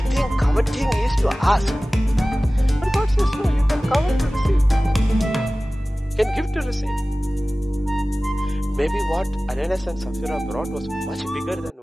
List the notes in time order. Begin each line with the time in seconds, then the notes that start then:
0.05 C4, shaker
0.16 D1 C6, open hi-hat, muted conga, djembe slap, high conga, low conga, shaker
0.30 G1 C6, djembe tone, shaker
0.42 D3, kick, muted conga, shaker
0.56 djembe tone, shaker
0.66 D3, open hi-hat, djembe slap, muted conga, shaker
0.80 F1 A#5, djembe tone, high conga, shaker
0.92 finger snap, kick, muted conga, shaker
1.06 A#1, shaker
1.18 G1 G3, open hi-hat, djembe tone, shaker
1.31 finger snap, djembe slap, muted conga, high conga, shaker
1.43 G3, kick, djembe tone, high conga, shaker
1.56 G1 G3, muted conga, shaker
1.68 D3, open hi-hat, djembe slap, djembe tone, shaker
1.82 muted conga, high conga, low conga, shaker
1.93 A3, finger snap, kick, shaker
2.07 djembe tone, shaker
2.17 D1 G5, open hi-hat, muted conga, djembe slap, high conga, low conga, shaker
2.32 G1, djembe tone, shaker
2.43 kick, muted conga, shaker
2.57 C4, djembe tone, shaker
2.68 D3, open hi-hat, muted conga, shaker
2.82 G1 A5, shaker
2.94 finger snap, kick, muted conga, djembe tone, high conga, shaker
3.08 G1, shaker
3.19 G1 G3 D6, open hi-hat, djembe tone, shaker
3.33 D4, finger snap, muted conga, shaker
3.44 D3, kick, high conga, djembe tone, shaker
3.58 G1, muted conga, shaker
3.69 D3, open hi-hat, djembe slap, shaker
3.83 E3, muted conga, djembe tone, high conga, low conga, shaker
3.95 E3, finger snap, kick, shaker
4.08 C4, djembe tone, shaker
4.19 D1, open hi-hat, djembe slap, muted conga, high conga, low conga, shaker
4.33 G1 C6, djembe tone, shaker
4.45 D3, kick, muted conga, shaker
4.59 G1, shaker
4.70 E4 G5, open hi-hat, djembe slap, muted conga, djembe tone, shaker
4.84 G5, high conga, shaker
4.95 A3, finger snap, kick, muted conga, djembe tone, shaker
5.09 A3, high tom, shaker
5.20 G3 E5, open hi-hat, mid tom, djembe tone, low conga, shaker
5.34 finger snap, mid tom, djembe slap, muted conga, high conga, shaker
5.46 G1 G3 D4 F4 A#4, shaker
5.60 shaker
5.72 shaker
5.86 shaker
5.97 shaker
6.11 shaker
6.21 G5, shaker
6.36 shaker
6.47 shaker
6.61 shaker
6.72 shaker
6.85 A#5, shaker
6.98 shaker
7.12 shaker
7.23 shaker
7.37 shaker
7.48 shaker
7.62 shaker
7.73 shaker
7.86 A#5, shaker
7.99 shaker
8.12 shaker
8.23 C6, shaker
8.37 C6, shaker
8.49 shaker
8.63 shaker
8.74 shaker
8.87 A#5, shaker
8.99 shaker
9.13 shaker
9.25 shaker
9.39 shaker
9.49 G1 C4 E4 A4, shaker
9.64 shaker
9.75 shaker
9.89 shaker
10.00 shaker
10.14 shaker
10.25 G5, shaker
10.39 shaker
10.51 shaker
10.65 shaker
10.76 shaker
10.89 A5, shaker
11.01 shaker
11.15 shaker
11.26 D6, shaker
11.40 shaker
11.52 shaker
11.66 shaker